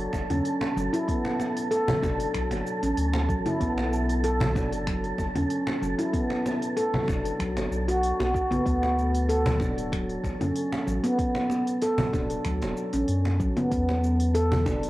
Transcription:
Already playing: A4
0.13 F#1, kick, cajon slap, cabasa
0.30 E2 C#4, open hi-hat, low conga, cabasa
0.45 open hi-hat, cabasa
0.61 cajon slap
0.76 F#1 F#3, cabasa
0.93 E4, open hi-hat, cabasa
1.08 B3, kick, open hi-hat, cabasa
1.25 cajon slap
1.40 cajon slap, cabasa
1.57 open hi-hat, cabasa
1.71 A4, open hi-hat, cabasa
1.88 F#3, cajon bass, low conga
2.02 F#1 D4, kick, cajon slap, cabasa
2.20 open hi-hat, cabasa
2.34 B1 F#3, finger snap, kick, open hi-hat, cabasa
2.51 F#1, cajon slap, open hi-hat
2.67 cabasa
2.83 A1 C#4, open hi-hat, cabasa
2.97 D2, open hi-hat, cabasa
3.14 cajon slap
3.29 A1 F#3, kick, cabasa
3.46 E4, open hi-hat, low conga, cabasa
3.60 B1 B3, kick, open hi-hat, cabasa
3.78 cajon slap
3.93 cabasa
4.09 open hi-hat, cabasa
4.24 A4, open hi-hat, cabasa
4.40 F#3, cajon bass, low conga
4.55 F#1 D4, kick, cajon slap, cabasa
4.72 open hi-hat, cabasa
4.87 F#3, finger snap, kick, open hi-hat, cabasa
5.04 open hi-hat
5.18 F#1, kick, cajon slap, cabasa
5.35 E2 C#4, open hi-hat, low conga, cabasa
5.50 open hi-hat, cabasa
5.67 cajon slap
5.82 F#1 F#3, cabasa
5.98 E4, open hi-hat, cabasa
6.13 B3, kick, open hi-hat, cabasa
6.30 cajon slap
6.46 cajon slap, cabasa
6.62 open hi-hat, cabasa
6.77 A4, open hi-hat, cabasa
6.94 F#3, cajon bass, low conga
7.08 F#1 D4, kick, cajon slap, cabasa
7.25 open hi-hat, cabasa
7.40 B1 F#3, finger snap, kick, open hi-hat, cabasa
7.57 F#1, cajon slap, open hi-hat
7.71 B1, cabasa
7.88 F#4, open hi-hat, cabasa
8.03 open hi-hat, cabasa
8.20 B1 F#4, cajon slap
8.34 F#4, kick, cabasa
8.51 B3, open hi-hat, low conga, cabasa
8.66 D2 B3, kick, open hi-hat, cabasa
8.83 cajon slap
8.99 cabasa
9.15 open hi-hat, cabasa
9.29 A4, open hi-hat, cabasa
9.46 F#3, cajon bass, low conga
9.60 D1 D4, kick, cajon slap, cabasa
9.78 open hi-hat, cabasa
9.92 F#3, finger snap, kick, open hi-hat, cabasa
10.10 open hi-hat
10.24 A1, kick, cajon slap, cabasa
10.41 F#2 C#4, open hi-hat, low conga, cabasa
10.56 open hi-hat, cabasa
10.73 cajon slap
10.87 A1 F#3, cabasa
11.04 B3, open hi-hat, cabasa
11.19 B3, kick, open hi-hat, cabasa
11.35 cajon slap
11.50 cajon slap, cabasa
11.67 open hi-hat, cabasa
11.82 A4, open hi-hat, cabasa
11.98 F#3, cajon bass, low conga
12.13 D1 D4, kick, cajon slap, cabasa
12.30 open hi-hat, cabasa
12.45 D2 F#3, finger snap, kick, open hi-hat, cabasa
12.62 D1, cajon slap, open hi-hat
12.77 cabasa
12.93 A1 C#4, open hi-hat, cabasa
13.08 F#2, open hi-hat, cabasa
13.25 cajon slap
13.40 A1 F#3, kick, cabasa
13.56 B3, open hi-hat, low conga, cabasa
13.71 E2 B3, kick, open hi-hat, cabasa
13.89 cajon slap
14.04 cabasa
14.20 open hi-hat, cabasa
14.34 A4, open hi-hat, cabasa
14.51 F#3, cajon bass, low conga
14.66 E1 D4, kick, cajon slap, cabasa
14.83 open hi-hat, cabasa

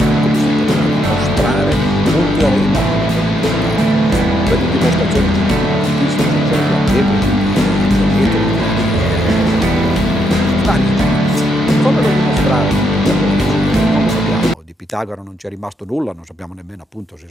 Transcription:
0.00 D2 D3 F#3 A3 D4, kick, closed hi-hat
0.34 D3 F#3 A3 D4, closed hi-hat
0.68 D2 D3 F#3 A3 D4, snare, closed hi-hat
1.02 F#1 D3 F#3 A3 D4, closed hi-hat
1.36 G1 G2 D3 G3 B3 D4, kick, closed hi-hat
1.70 G1 G2 D3 G3 B3 D4, kick, closed hi-hat
2.05 G1 G2 D3 G3 B3 D4, snare, closed hi-hat
2.40 G1 G2 D3 G3 B3 D4, kick, closed hi-hat
2.74 A1 A2 E3 A3 C4 E4, kick, closed hi-hat
3.08 A2 E3 A3 C4 E4, closed hi-hat
3.43 A1 A2 E3 A3 C4 E4, snare, closed hi-hat
3.77 D2 A2 E3 A3 C4 E4, closed hi-hat
4.11 E1 E3 G3 B3 E4, kick, closed hi-hat
4.46 E3 G3 B3 E4, kick, closed hi-hat
4.81 E1 E3 G3 B3 E4, snare, closed hi-hat
5.15 E1 E3 G3 B3 E4, kick, closed hi-hat
5.33 snare
5.49 D2 D3 F#3 A3 D4, kick, closed hi-hat
5.84 D3 F#3 A3 D4, closed hi-hat
6.18 D2 D3 F#3 A3 D4, snare, closed hi-hat
6.53 D2 D3 F#3 A3 D4, closed hi-hat
6.87 G1 G2 D3 G3 B3 D4, kick, closed hi-hat
7.22 G1 G2 D3 G3 B3 D4, kick, closed hi-hat
7.56 G1 G2 D3 G3 B3 D4, snare, closed hi-hat
7.90 G#1 G2 D3 G3 B3 D4, kick, closed hi-hat
8.09 snare
8.25 A1 A2 E3 A3 C4 E4, kick
8.59 A2 E3 A3 C4 E4, mid tom
8.77 snare
8.94 A1 A2 E3 A3 C4 E4, mid tom
9.28 A1 A2 E3 A3 C4 E4, snare
9.45 snare
9.62 E1 E3 G3 B3 E4, kick, closed hi-hat
9.96 E3 G3 B3 E4, kick, closed hi-hat
10.30 E1 E3 G3 B3 E4, snare, closed hi-hat
10.65 C2 E3 G3 B3 E4, kick, closed hi-hat
10.99 D2 D3 F#3 A3 D4, kick, closed hi-hat
11.33 D3 F#3 A3 D4, closed hi-hat
11.67 D2 D3 F#3 A3 D4, snare, closed hi-hat
12.01 D2 D3 F#3 A3 D4, closed hi-hat
12.36 G1 G2 D3 G3 B3 D4, kick, closed hi-hat
12.70 G1 G2 D3 G3 B3 D4, kick, closed hi-hat
13.05 G1 G2 D3 G3 B3 D4, snare, closed hi-hat
13.39 G1 G2 D3 G3 B3 D4, kick, snare, closed hi-hat
13.73 A1 A2 E3 A3 C4 E4, kick, closed hi-hat
14.09 A2 E3 A3 C4 E4, closed hi-hat
14.42 A1 A2 E3 A3 C4 E4, snare, closed hi-hat

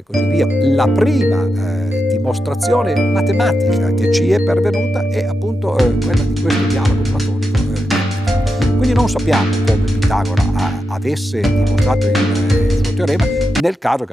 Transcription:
0.13 G2 A#3 D4 F4 A4 D5
0.50 C5
0.84 G2 A#3 D4 F4 A4
1.21 A#4
1.91 C5
2.27 D5 G5
2.63 C5 F5
2.82 A4 D5
2.95 G2 A#3 D4 F4 A4 D5
3.33 C5
3.67 G2 A#3 D4 F4 A#4
4.03 A#4
4.39 A#4
4.74 D5
5.78 G1 G2 A#3 D4 F4 A4, kick, closed hi-hat
6.02 closed hi-hat
6.14 kick, closed hi-hat
6.36 closed hi-hat
6.48 G2 A#3 D4 F4 A4, snare, closed hi-hat
6.70 muted upright bass stroke, closed hi-hat
6.85 F1, kick, closed hi-hat
7.05 closed hi-hat
7.20 closed hi-hat
7.43 closed hi-hat
7.55 G1, kick, closed hi-hat
7.76 closed hi-hat
7.90 D5 G5, snare, closed hi-hat
8.11 closed hi-hat
8.27 F1 C5 F5, closed hi-hat
8.46 A4 D5, closed hi-hat
8.59 G1 G2 A#3 D4 F4 A4, kick, closed hi-hat
8.84 closed hi-hat
8.96 kick, closed hi-hat
9.19 closed hi-hat
9.31 G2 A#3 D4 F4 A4, snare, closed hi-hat
9.53 muted upright bass stroke, closed hi-hat
9.67 F1, kick, closed hi-hat
9.88 closed hi-hat
10.02 kick, closed hi-hat
10.25 closed hi-hat
10.37 G1, kick, closed hi-hat
10.59 snare, closed hi-hat
11.42 G1 G2 A#3 D4 F4 A4 D5, kick, closed hi-hat
11.67 closed hi-hat
11.78 C5, kick, closed hi-hat
12.01 closed hi-hat
12.13 G2 A#3 D4 F4 A4, snare, closed hi-hat
12.35 muted upright bass stroke, closed hi-hat
12.50 F1 A#4, kick, closed hi-hat
12.70 closed hi-hat
12.85 closed hi-hat
13.07 closed hi-hat
13.20 G1 C5, kick, closed hi-hat
13.41 closed hi-hat
13.55 D5 G5, snare, closed hi-hat

